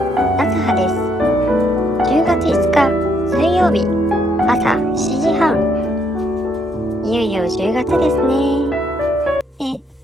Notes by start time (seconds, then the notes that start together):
Already playing: C#2 B3 G4 B4 C#5 E5 G5
0.17 F#2 F#5
0.42 A3 E5
0.69 F#4 F#5
0.96 A4
1.20 B1 D5
1.47 A3 B4
1.76 F#4
2.00 A4 F#5
2.25 E2 E5
2.52 G3 D5
2.77 E4 E5
3.05 G4
3.32 E2 C#5
3.59 G#3 B4
3.87 E4
4.11 G#4 G#5
4.39 A1 F#5
4.69 D4 F#4
4.97 A1
5.24 C#4 G4 E5
5.53 D2 D5
5.84 A3
6.15 F#4
6.45 A4
6.74 A2
7.03 A3
7.33 F#4
7.63 A4
7.88 D2 A3 D4 F#4 B4
8.18 A4
8.72 E5
8.99 D5
9.26 C#5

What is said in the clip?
夏葉です。10月5日 水曜日 朝7時半。いよいよ10月ですね。え、